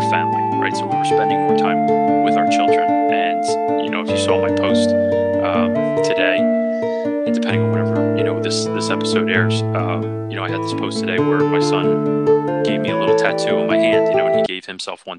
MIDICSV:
0, 0, Header, 1, 3, 480
1, 0, Start_track
1, 0, Key_signature, -1, "minor"
1, 0, Tempo, 794702
1, 548, Time_signature, 4, 2, 24, 8
1, 2465, Tempo, 839161
1, 3905, Tempo, 914634
1, 6305, Tempo, 872093
1, 6785, Tempo, 829876
1, 8184, End_track
2, 0, Start_track
2, 0, Title_t, "Recorder"
2, 0, Program_c, 0, 74
2, 0, Note_on_c, 0, 81, 102
2, 534, Note_off_c, 0, 81, 0
2, 537, Note_on_c, 0, 79, 108
2, 1006, Note_on_c, 0, 77, 105
2, 1015, Note_off_c, 0, 79, 0
2, 2300, Note_off_c, 0, 77, 0
2, 2464, Note_on_c, 0, 74, 106
2, 3418, Note_on_c, 0, 76, 88
2, 3427, Note_off_c, 0, 74, 0
2, 4139, Note_on_c, 0, 74, 74
2, 4146, Note_off_c, 0, 76, 0
2, 4375, Note_off_c, 0, 74, 0
2, 4378, Note_on_c, 0, 70, 83
2, 4862, Note_on_c, 0, 69, 68
2, 4870, Note_off_c, 0, 70, 0
2, 5822, Note_off_c, 0, 69, 0
2, 6307, Note_on_c, 0, 69, 101
2, 7035, Note_on_c, 0, 72, 87
2, 7044, Note_off_c, 0, 69, 0
2, 7269, Note_on_c, 0, 73, 79
2, 7278, Note_off_c, 0, 72, 0
2, 7511, Note_on_c, 0, 74, 89
2, 7520, Note_off_c, 0, 73, 0
2, 7747, Note_off_c, 0, 74, 0
2, 7750, Note_on_c, 0, 76, 90
2, 8184, Note_off_c, 0, 76, 0
2, 8184, End_track
3, 0, Start_track
3, 0, Title_t, "Nylon-string guitar"
3, 0, Program_c, 1, 24
3, 0, Note_on_c, 1, 45, 65
3, 0, Note_on_c, 1, 55, 54
3, 196, Note_on_c, 1, 67, 59
3, 313, Note_on_c, 1, 61, 58
3, 336, Note_off_c, 1, 55, 0
3, 385, Note_off_c, 1, 67, 0
3, 436, Note_on_c, 1, 55, 57
3, 503, Note_off_c, 1, 61, 0
3, 527, Note_off_c, 1, 45, 0
3, 551, Note_off_c, 1, 55, 0
3, 552, Note_on_c, 1, 50, 65
3, 669, Note_on_c, 1, 69, 56
3, 785, Note_on_c, 1, 62, 65
3, 852, Note_off_c, 1, 69, 0
3, 899, Note_on_c, 1, 57, 60
3, 968, Note_off_c, 1, 62, 0
3, 1137, Note_on_c, 1, 69, 60
3, 1254, Note_on_c, 1, 62, 56
3, 1277, Note_off_c, 1, 57, 0
3, 1327, Note_off_c, 1, 69, 0
3, 1374, Note_on_c, 1, 57, 52
3, 1447, Note_off_c, 1, 62, 0
3, 1472, Note_off_c, 1, 50, 0
3, 1493, Note_on_c, 1, 62, 53
3, 1567, Note_off_c, 1, 57, 0
3, 1618, Note_on_c, 1, 69, 58
3, 1687, Note_off_c, 1, 62, 0
3, 1741, Note_on_c, 1, 62, 53
3, 1811, Note_off_c, 1, 69, 0
3, 1865, Note_on_c, 1, 57, 50
3, 1933, Note_off_c, 1, 62, 0
3, 2103, Note_on_c, 1, 69, 57
3, 2223, Note_on_c, 1, 62, 53
3, 2250, Note_off_c, 1, 57, 0
3, 2296, Note_off_c, 1, 69, 0
3, 2340, Note_on_c, 1, 57, 57
3, 2417, Note_off_c, 1, 62, 0
3, 2463, Note_off_c, 1, 57, 0
3, 2465, Note_on_c, 1, 43, 67
3, 2582, Note_on_c, 1, 70, 55
3, 2696, Note_on_c, 1, 62, 54
3, 2772, Note_off_c, 1, 70, 0
3, 2815, Note_on_c, 1, 58, 54
3, 2891, Note_off_c, 1, 62, 0
3, 3057, Note_on_c, 1, 70, 61
3, 3181, Note_on_c, 1, 62, 49
3, 3206, Note_off_c, 1, 58, 0
3, 3253, Note_off_c, 1, 70, 0
3, 3302, Note_on_c, 1, 58, 52
3, 3373, Note_off_c, 1, 62, 0
3, 3398, Note_off_c, 1, 43, 0
3, 3421, Note_on_c, 1, 50, 47
3, 3491, Note_off_c, 1, 58, 0
3, 3543, Note_on_c, 1, 70, 55
3, 3611, Note_off_c, 1, 50, 0
3, 3661, Note_on_c, 1, 62, 50
3, 3735, Note_off_c, 1, 70, 0
3, 3779, Note_on_c, 1, 58, 47
3, 3856, Note_off_c, 1, 62, 0
3, 4023, Note_on_c, 1, 70, 50
3, 4141, Note_on_c, 1, 62, 47
3, 4160, Note_off_c, 1, 58, 0
3, 4209, Note_off_c, 1, 70, 0
3, 4253, Note_on_c, 1, 58, 45
3, 4330, Note_off_c, 1, 62, 0
3, 4373, Note_on_c, 1, 45, 64
3, 4375, Note_off_c, 1, 58, 0
3, 4499, Note_on_c, 1, 57, 48
3, 4616, Note_on_c, 1, 62, 53
3, 4692, Note_off_c, 1, 57, 0
3, 4737, Note_on_c, 1, 57, 46
3, 4811, Note_off_c, 1, 62, 0
3, 4984, Note_on_c, 1, 52, 53
3, 5105, Note_on_c, 1, 62, 46
3, 5125, Note_off_c, 1, 57, 0
3, 5175, Note_off_c, 1, 52, 0
3, 5230, Note_on_c, 1, 57, 50
3, 5295, Note_off_c, 1, 62, 0
3, 5319, Note_off_c, 1, 45, 0
3, 5345, Note_on_c, 1, 45, 56
3, 5346, Note_off_c, 1, 57, 0
3, 5463, Note_on_c, 1, 57, 47
3, 5580, Note_on_c, 1, 61, 45
3, 5654, Note_off_c, 1, 57, 0
3, 5702, Note_on_c, 1, 57, 43
3, 5773, Note_off_c, 1, 61, 0
3, 5944, Note_on_c, 1, 52, 47
3, 6067, Note_on_c, 1, 61, 46
3, 6090, Note_off_c, 1, 57, 0
3, 6139, Note_off_c, 1, 52, 0
3, 6190, Note_on_c, 1, 57, 45
3, 6259, Note_off_c, 1, 61, 0
3, 6285, Note_off_c, 1, 45, 0
3, 6306, Note_off_c, 1, 57, 0
3, 6309, Note_on_c, 1, 50, 74
3, 6429, Note_on_c, 1, 69, 61
3, 6549, Note_on_c, 1, 65, 58
3, 6620, Note_off_c, 1, 69, 0
3, 6669, Note_on_c, 1, 57, 53
3, 6739, Note_off_c, 1, 65, 0
3, 6792, Note_on_c, 1, 62, 55
3, 6860, Note_off_c, 1, 57, 0
3, 6913, Note_on_c, 1, 69, 62
3, 6984, Note_off_c, 1, 62, 0
3, 7034, Note_on_c, 1, 65, 60
3, 7103, Note_off_c, 1, 69, 0
3, 7150, Note_on_c, 1, 57, 54
3, 7223, Note_off_c, 1, 65, 0
3, 7247, Note_off_c, 1, 50, 0
3, 7266, Note_on_c, 1, 52, 68
3, 7268, Note_off_c, 1, 57, 0
3, 7382, Note_on_c, 1, 69, 60
3, 7500, Note_off_c, 1, 69, 0
3, 7502, Note_on_c, 1, 67, 56
3, 7623, Note_on_c, 1, 57, 54
3, 7696, Note_off_c, 1, 67, 0
3, 7743, Note_on_c, 1, 64, 60
3, 7816, Note_off_c, 1, 57, 0
3, 7873, Note_on_c, 1, 69, 55
3, 7936, Note_off_c, 1, 64, 0
3, 7993, Note_off_c, 1, 69, 0
3, 7996, Note_on_c, 1, 67, 50
3, 8111, Note_on_c, 1, 57, 49
3, 8181, Note_off_c, 1, 67, 0
3, 8184, Note_off_c, 1, 52, 0
3, 8184, Note_off_c, 1, 57, 0
3, 8184, End_track
0, 0, End_of_file